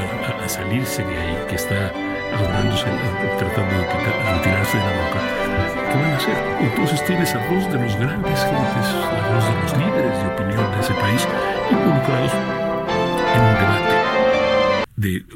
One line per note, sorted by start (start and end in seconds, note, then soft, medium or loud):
0.00 0.33 G1 soft
0.00 0.34 G2 soft
0.00 0.54 G2 medium
0.00 0.37 F#3 soft
0.00 0.17 A3 soft
0.00 0.17 C4 soft
0.00 0.37 C7 soft
0.08 0.19 B3 soft
0.08 0.16 B4 soft
0.08 0.20 B4 soft
0.08 0.19 D5 soft
0.08 0.18 B5 soft
0.17 0.38 F#3 soft
0.17 0.39 C4 soft
0.17 0.38 D4 soft
0.17 0.26 C5 soft
0.17 0.41 C5 soft
0.17 0.38 E5 soft
0.17 0.26 C6 medium
0.37 0.72 G1 soft
0.37 0.73 G2 soft
0.37 0.76 F#3 soft
0.37 0.57 A3 soft
0.37 0.48 A3 medium
0.37 0.57 C4 soft
0.37 0.42 A4 soft
0.37 0.47 A4 soft
0.37 0.47 C5 soft
0.37 0.41 A5 medium
0.37 0.76 C7 soft
0.47 0.52 E3 soft
0.47 0.51 E4 soft
0.47 0.52 E4 soft
0.47 0.52 G4 soft
0.47 0.53 E5 soft
0.57 0.77 F#3 soft
0.57 0.77 D4 soft
0.57 0.66 F#4 soft
0.57 0.67 F#4 soft
0.57 0.65 A4 soft
0.57 0.77 F#5 soft
0.76 1.11 G1 soft
0.76 1.12 G2 soft
0.76 1.15 D3 soft
0.76 1.18 F#3 soft
0.76 0.96 A3 soft
0.76 0.96 C4 soft
0.76 1.15 D4 soft
0.76 1.16 F#4 soft
0.76 1.17 D5 medium
0.76 1.18 C7 soft
0.97 1.16 F#3 soft
0.97 1.15 D4 soft
1.15 1.50 G1 soft
1.15 1.51 G2 soft
1.15 1.25 F#3 medium
1.15 1.53 G3 soft
1.15 1.33 B3 soft
1.15 1.34 D4 soft
1.15 1.20 F#4 medium
1.15 1.21 F#4 medium
1.15 1.26 A4 medium
1.15 1.26 F#5 medium
1.15 1.54 B6 soft
1.25 1.36 G3 soft
1.25 1.34 G4 soft
1.25 1.31 G4 soft
1.25 1.36 B4 soft
1.25 1.37 G5 soft
1.34 1.55 G3 soft
1.34 1.55 A3 medium
1.34 1.54 B3 soft
1.34 1.43 A4 soft
1.34 1.44 A4 soft
1.34 1.55 C5 soft
1.34 1.44 A5 medium
1.54 1.89 G1 soft
1.54 1.90 G2 soft
1.54 1.92 G3 soft
1.54 1.73 B3 soft
1.54 1.74 B3 medium
1.54 1.75 D4 soft
1.54 1.63 B4 medium
1.54 1.64 B4 medium
1.54 1.74 D5 medium
1.54 1.74 B5 medium
1.54 1.93 B6 soft
1.74 1.94 G3 soft
1.74 1.92 B3 soft
1.74 1.93 C4 medium
1.74 1.93 C5 medium
1.74 1.94 C5 medium
1.74 1.94 E5 medium
1.74 1.82 C6 medium
1.93 2.28 G1 medium
1.93 2.29 G2 medium
1.93 2.31 G3 soft
1.93 2.12 B3 soft
1.93 2.12 D4 soft
1.93 2.14 D4 medium
1.93 2.15 D5 medium
1.93 2.03 D5 medium
1.93 2.02 G5 medium
1.93 2.02 D6 medium
1.93 2.32 B6 soft
2.13 2.32 G3 soft
2.13 2.31 B3 soft
2.13 2.33 B3 medium
2.13 2.34 B4 medium
2.13 2.22 B4 medium
2.13 2.32 D5 medium
2.13 2.33 B5 medium
2.32 2.66 B1 medium
2.32 2.67 B2 medium
2.32 2.70 G3 medium
2.32 2.50 B3 medium
2.32 2.50 D4 soft
2.32 2.42 D4 medium
2.32 2.44 D5 medium
2.32 2.38 D5 medium
2.32 2.42 G5 medium
2.32 2.43 D6 medium
2.32 2.71 B6 soft
2.42 2.52 E4 medium
2.42 2.46 E5 medium
2.42 2.55 E5 medium
2.42 2.47 G5 medium
2.42 2.52 E6 medium
2.51 2.71 G3 soft
2.51 2.71 B3 soft
2.51 2.71 F#4 medium
2.51 2.60 F#5 medium
2.51 2.74 F#5 medium
2.51 2.60 A5 medium
2.51 2.71 F#6 medium
2.70 3.06 B1 medium
2.70 3.06 B2 medium
2.70 3.09 G3 soft
2.70 2.89 B3 soft
2.70 2.81 D4 medium
2.70 2.91 D4 soft
2.70 2.74 D5 medium
2.70 2.81 D5 medium
2.70 2.81 G5 medium
2.70 2.76 D6 medium
2.70 3.10 B6 medium
2.80 2.90 A3 medium
2.80 2.85 A4 medium
2.80 2.87 A4 medium
2.80 2.91 C5 medium
2.80 2.92 A5 medium
2.89 3.10 G3 soft
2.89 3.10 B3 soft
2.89 3.11 B3 medium
2.89 3.10 B4 medium
2.89 3.13 B4 medium
2.89 3.11 D5 medium
2.89 3.11 B5 medium
3.09 3.44 B1 medium
3.09 3.45 B2 medium
3.09 3.50 G3 medium
3.09 3.49 G3 medium
3.09 3.29 B3 soft
3.09 3.28 D4 medium
3.09 3.50 G4 medium
3.09 3.49 G4 medium
3.09 3.49 B4 medium
3.09 3.50 B6 medium
3.13 3.49 G5 medium
3.29 3.49 G3 soft
3.29 3.49 B3 medium
3.48 4.59 A1 medium
3.48 4.60 A2 medium
3.48 3.87 F#3 medium
3.48 3.85 F#3 medium
3.48 3.68 A3 medium
3.48 3.85 C4 medium
3.48 3.68 A4 medium
3.48 3.58 A4 medium
3.48 3.68 C5 medium
3.48 3.58 A5 medium
3.48 3.87 C7 medium
3.66 3.76 B3 medium
3.66 3.88 B4 medium
3.66 3.87 B4 medium
3.66 3.76 D5 medium
3.66 3.88 B5 medium
3.85 4.65 F#3 medium
3.85 4.62 F#3 medium
3.85 3.95 C4 medium
3.85 4.62 C4 medium
3.85 3.97 C5 medium
3.85 3.98 C5 medium
3.85 3.96 F#5 medium
3.85 4.66 C7 medium
3.90 3.93 C6 medium
3.96 4.07 D4 medium
3.96 4.08 D5 medium
3.96 4.06 D5 medium
3.96 4.06 F#5 medium
3.96 4.02 D6 medium
4.04 4.24 C4 medium
4.04 4.25 C5 medium
4.04 4.15 C5 medium
4.04 4.14 E5 medium
4.04 4.26 C6 medium
4.24 4.28 E4 medium
4.24 4.34 E5 medium
4.24 4.36 E5 medium
4.24 4.28 G5 medium
4.24 4.35 E6 medium
4.34 4.44 D4 medium
4.34 4.43 D5 medium
4.34 4.38 F#5 medium
4.38 4.46 D6 medium
4.44 4.64 C4 medium
4.44 4.52 C5 medium
4.44 4.51 E5 medium
4.44 4.53 C6 medium
4.61 5.77 G1 medium
4.61 5.16 G2 medium
4.61 5.78 G2 medium
4.61 5.37 G3 medium
4.61 5.12 G3 medium
4.61 4.71 B3 medium
4.61 5.37 D4 medium
4.61 4.70 B4 medium
4.61 4.71 B4 medium
4.61 4.70 D5 medium
4.61 4.82 B5 medium
4.61 5.13 B6 medium
4.81 5.01 A3 medium
4.81 4.99 A4 medium
4.81 5.02 A4 medium
4.81 5.01 C5 medium
4.81 5.01 A5 loud
4.99 5.20 C4 medium
4.99 5.08 C5 medium
4.99 5.22 C5 medium
4.99 5.20 E5 medium
4.99 5.08 C6 loud
5.18 5.39 B3 medium
5.18 5.39 B4 medium
5.18 5.38 B4 medium
5.18 5.38 D5 medium
5.18 5.28 B5 medium
5.38 5.74 G3 medium
5.38 5.76 G3 medium
5.38 5.47 G3 medium
5.38 5.76 D4 medium
5.38 5.57 G4 medium
5.38 5.58 B4 medium
5.38 5.46 G5 medium
5.38 5.75 B6 medium
5.57 5.66 E3 medium
5.57 5.66 E4 medium
5.57 5.67 E4 medium
5.57 5.65 G4 medium
5.57 5.67 E5 medium
5.75 6.15 C2 medium
5.75 5.87 C3 medium
5.75 6.15 G3 medium
5.75 5.80 C4 medium
5.75 6.16 C4 medium
5.75 5.82 C4 medium
5.75 5.80 E4 medium
5.75 5.81 C5 medium
5.75 6.18 C7 medium
5.86 5.92 D3 medium
5.86 5.90 D4 medium
5.86 5.96 D4 medium
5.86 5.97 F#4 medium
5.86 5.97 D5 medium
5.95 6.06 E3 medium
5.95 6.16 E4 medium
5.95 6.15 E4 medium
5.95 6.04 G4 medium
5.95 6.16 E5 medium
6.14 6.96 D2 medium
6.14 6.97 D2 medium
6.14 6.36 F#3 medium
6.14 6.58 G3 medium
6.14 6.55 G3 medium
6.14 6.56 B3 medium
6.14 6.36 F#4 medium
6.14 6.35 F#4 medium
6.14 6.36 A4 medium
6.14 6.37 F#5 medium
6.14 6.56 B6 medium
6.35 6.57 G3 medium
6.35 6.57 G4 medium
6.35 6.56 G4 medium
6.35 6.56 B4 medium
6.35 6.57 G5 medium
6.55 6.96 D3 medium
6.55 6.97 D3 medium
6.55 6.67 D3 medium
6.55 6.98 C4 medium
6.55 6.64 D4 medium
6.55 6.66 D4 medium
6.55 6.67 F#4 medium
6.55 6.67 D5 medium
6.55 7.00 C7 medium
6.65 6.78 E3 medium
6.65 6.70 E4 medium
6.65 6.76 E4 medium
6.65 6.77 G4 medium
6.65 6.77 E5 medium
6.73 6.85 F#3 medium
6.73 6.84 F#4 medium
6.73 6.86 F#4 medium
6.73 6.95 A4 medium
6.73 6.96 F#5 medium
6.96 8.00 G1 medium
6.96 7.05 G2 soft
6.96 7.35 G2 medium
6.96 7.39 D3 medium
6.96 7.38 D3 medium
6.96 7.39 F#3 medium
6.96 7.38 B3 medium
6.96 7.37 F#4 medium
6.96 7.42 F#4 medium
6.96 7.38 A4 medium
6.96 7.39 F#5 medium
6.96 7.39 B6 medium
7.22 7.28 G2 soft
7.30 7.36 G2 soft
7.38 7.45 G2 medium
7.38 8.01 D3 soft
7.38 8.01 G3 soft
7.38 8.01 B3 soft
7.38 8.00 G4 medium
7.38 8.03 G4 medium
7.38 8.02 B4 soft
7.38 8.03 G5 medium
7.38 8.01 B6 medium
7.52 7.59 G2 soft
7.52 7.56 A2 medium
7.60 7.67 G2 medium
7.60 7.82 B2 medium
7.68 7.75 G2 medium
7.76 7.83 G2 medium
7.83 7.91 G2 medium
7.83 8.03 C3 medium
7.92 7.99 G2 medium
8.00 8.06 G2 medium
8.00 8.23 D3 medium
8.08 8.16 G2 medium
8.22 8.51 G1 medium
8.22 8.51 G2 medium
8.22 8.78 C3 loud
8.22 8.51 G3 medium
8.22 8.37 G4 medium
8.22 8.51 G4 medium
8.22 8.98 C5 medium
8.22 8.53 G5 medium
8.22 8.55 G5 medium
8.22 8.52 G5 medium
8.52 8.63 A2 medium
8.52 8.63 A3 medium
8.52 8.65 A3 medium
8.52 8.63 A3 medium
8.52 8.57 A4 medium
8.52 8.63 A4 medium
8.52 8.62 A5 medium
8.52 8.64 A5 medium
8.52 8.63 A5 medium
8.62 8.92 G1 medium
8.62 8.93 G2 medium
8.62 8.92 G3 medium
8.62 8.91 G4 medium
8.62 8.71 G4 medium
8.62 8.90 G5 medium
8.62 8.93 G5 medium
8.62 8.71 G5 medium
8.91 9.02 F2 medium
8.91 8.96 F3 medium
8.91 9.02 F3 medium
8.91 9.03 F3 medium
8.91 8.95 F4 medium
8.91 9.02 F4 medium
8.91 8.96 F5 medium
8.91 9.02 F5 medium
8.91 9.03 F5 medium
9.01 9.21 E1 medium
9.01 9.21 E2 medium
9.01 9.21 E3 medium
9.01 9.11 E3 medium
9.01 9.22 E3 medium
9.01 9.21 E4 medium
9.01 9.11 E4 medium
9.01 9.43 G4 medium
9.01 9.22 E5 medium
9.01 9.21 E5 medium
9.01 9.22 E5 medium
9.20 9.31 G1 medium
9.20 9.31 G2 medium
9.20 9.31 G3 medium
9.20 9.32 G3 medium
9.20 9.31 G4 medium
9.20 9.26 G4 medium
9.20 9.33 G5 medium
9.20 9.31 G5 medium
9.20 9.32 G5 medium
9.30 9.41 F2 medium
9.30 9.41 F3 medium
9.30 9.37 F3 medium
9.30 9.41 F4 medium
9.30 9.36 F4 medium
9.30 9.41 F5 medium
9.30 9.36 F5 medium
9.39 9.71 E1 medium
9.39 9.70 E2 medium
9.39 9.95 C3 medium
9.39 9.53 E3 medium
9.39 9.49 E3 medium
9.39 9.73 E3 medium
9.39 9.69 E4 medium
9.39 9.54 E4 medium
9.39 10.18 A4 medium
9.39 9.48 E5 medium
9.39 9.71 E5 medium
9.39 9.51 E5 medium
9.69 9.81 D2 medium
9.69 9.79 D3 medium
9.69 9.80 D3 medium
9.69 9.84 D3 medium
9.69 9.74 D4 medium
9.69 9.75 D4 medium
9.69 9.79 D5 medium
9.69 9.75 D5 medium
9.69 9.81 D5 medium
9.79 10.37 C2 medium
9.79 10.38 C2 medium
9.79 10.38 C3 medium
9.79 10.37 C3 medium
9.79 10.37 C4 medium
9.79 10.37 C5 medium
9.79 10.38 C5 medium
9.83 10.40 C3 medium
10.19 10.59 A4 medium
10.57 10.65 B1 medium
10.57 10.67 B2 medium
10.57 10.75 F3 medium
10.57 10.67 F3 medium
10.57 10.75 G3 medium
10.57 10.84 B3 medium
10.57 10.66 G4 medium
10.57 10.65 B4 medium
10.57 10.71 B4 medium
10.57 10.96 B4 medium
10.57 10.66 B5 medium
10.57 10.64 D6 medium
10.76 10.85 B1 medium
10.76 10.86 B2 medium
10.76 10.84 D3 medium
10.76 10.84 F3 medium
10.76 10.86 F3 medium
10.76 10.86 G4 medium
10.76 10.84 D6 medium
10.86 10.97 C4 medium
10.86 10.97 C5 medium
10.86 10.96 C5 medium
10.86 10.97 C6 loud
10.95 11.04 B1 medium
10.95 11.05 B2 medium
10.95 11.03 D3 medium
10.95 11.05 F3 medium
10.95 11.25 B3 medium
10.95 11.05 G4 medium
10.95 11.25 B4 medium
10.95 11.24 B4 medium
10.95 11.71 D5 medium
10.95 11.25 B5 loud
10.95 11.03 D6 medium
11.15 11.23 B1 medium
11.15 11.24 B2 medium
11.15 11.33 F3 medium
11.15 11.25 F3 medium
11.15 11.33 G3 medium
11.15 11.24 G4 medium
11.15 11.23 D6 medium
11.24 11.34 A3 medium
11.24 11.33 A4 medium
11.24 11.29 A4 medium
11.24 11.35 A5 medium
11.33 11.42 B1 medium
11.33 11.43 B2 medium
11.33 11.42 D3 medium
11.33 11.42 F3 medium
11.33 11.43 F3 medium
11.33 11.53 G3 medium
11.33 11.42 G4 medium
11.33 11.55 G4 medium
11.33 11.53 G4 medium
11.33 11.53 G5 medium
11.33 11.41 D6 medium
11.53 11.61 B1 medium
11.53 11.62 B2 medium
11.53 11.61 D3 medium
11.53 11.62 F3 medium
11.53 11.57 B3 medium
11.53 11.62 G4 medium
11.53 11.57 B4 medium
11.53 11.65 B4 medium
11.53 11.63 B5 medium
11.53 11.60 D6 medium
11.62 11.72 A3 medium
11.62 11.72 A4 medium
11.62 11.74 A4 medium
11.62 11.73 A5 medium
11.72 11.80 C2 medium
11.72 12.26 C3 medium
11.72 11.81 C3 medium
11.72 11.90 E3 medium
11.72 11.82 E3 medium
11.72 11.91 G3 medium
11.72 11.86 G3 medium
11.72 12.01 G4 medium
11.72 11.82 G4 medium
11.72 12.09 E5 medium
11.72 11.82 G5 loud
11.72 11.78 C6 medium
11.91 11.99 C2 medium
11.91 12.00 C3 medium
11.91 12.00 E3 medium
11.91 12.01 G4 medium
11.91 11.98 C6 medium
12.01 12.07 F3 medium
12.01 12.10 F4 medium
12.01 12.11 F4 medium
12.01 12.11 F5 medium
12.10 12.19 C2 medium
12.10 12.19 C3 medium
12.10 12.19 E3 medium
12.10 12.67 E3 medium
12.10 12.67 E4 medium
12.10 12.68 E4 medium
12.10 12.19 G4 medium
12.10 12.50 C5 medium
12.10 12.69 E5 medium
12.10 12.16 C6 medium
12.30 12.38 C2 medium
12.30 12.38 C3 medium
12.30 12.39 E3 medium
12.30 12.48 E3 medium
12.30 12.48 G3 medium
12.30 12.39 G4 medium
12.30 12.36 C6 medium
12.48 12.57 C2 medium
12.48 12.57 C3 medium
12.48 12.57 E3 medium
12.48 12.85 G4 medium
12.48 12.58 G4 medium
12.48 12.55 C6 medium
12.67 12.76 C2 medium
12.67 12.77 C3 medium
12.67 12.76 E3 medium
12.67 12.77 G4 medium
12.67 12.75 C6 medium
12.86 13.23 F1 loud
12.86 13.24 F2 medium
12.86 13.24 D3 medium
12.86 13.23 F3 medium
12.86 14.84 A3 medium
12.86 13.01 A3 medium
12.86 13.26 F4 medium
12.86 13.23 A4 medium
12.86 13.01 A4 loud
12.86 12.96 A4 loud
12.86 13.15 A5 loud
12.86 13.23 D6 medium
13.16 13.26 B3 loud
13.16 13.28 B4 medium
13.16 13.26 B4 medium
13.16 13.21 B5 loud
13.25 13.64 G1 medium
13.25 13.64 G2 medium
13.25 14.04 E3 medium
13.25 13.63 F3 medium
13.25 13.54 A3 loud
13.25 13.63 A4 medium
13.25 13.54 A4 loud
13.25 13.56 A4 loud
13.25 14.04 F5 loud
13.25 13.34 A5 loud
13.25 13.64 D6 medium
13.54 13.65 G3 medium
13.54 13.64 G4 medium
13.54 13.58 G4 medium
13.54 13.65 G5 loud
13.63 14.04 E1 medium
13.63 14.04 E2 medium
13.63 14.05 F3 medium
13.63 13.75 F3 loud
13.63 13.83 F4 loud
13.63 13.73 F4 loud
13.63 14.02 A4 medium
13.63 13.84 F5 loud
13.63 14.05 D6 medium
13.84 14.03 A3 loud
13.84 14.06 A4 loud
13.84 14.03 A4 loud
13.84 14.03 A5 loud
14.02 14.42 F#1 loud
14.02 14.42 F#2 loud
14.02 14.80 D#3 loud
14.02 14.42 F#3 medium
14.02 14.33 C4 loud
14.02 14.42 A4 medium
14.02 14.32 C5 loud
14.02 14.35 C5 loud
14.02 14.43 D#5 loud
14.02 14.12 C6 loud
14.02 14.42 D#6 medium
14.32 14.38 D4 loud
14.32 14.42 D5 loud
14.32 14.44 D5 loud
14.32 14.37 D6 loud
14.41 14.80 G1 loud
14.41 14.81 G2 loud
14.41 14.80 F#3 medium
14.41 14.57 C4 loud
14.41 14.80 A4 medium
14.41 14.71 C5 loud
14.41 14.72 C5 loud
14.41 14.83 D5 loud
14.41 14.70 C6 loud
14.41 14.81 D#6 medium
14.71 14.81 B3 loud
14.71 14.81 B4 loud
14.71 14.76 B4 loud
14.71 14.81 B5 loud
14.80 14.84 A1 medium
14.80 14.84 A2 loud
14.80 14.84 D#3 medium
14.80 14.84 F#3 medium
14.80 14.84 A3 loud
14.80 14.84 A4 loud
14.80 14.84 A4 medium
14.80 14.84 C5 loud
14.80 14.84 D#6 medium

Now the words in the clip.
a, salirse de ahí, que está ahorrándose, tratando de retirarse de la bronca. ¿Qué van a hacer? Entonces tienes a dos de los grandes gentes, a dos de los líderes de opinión de ese país involucrados en un debate de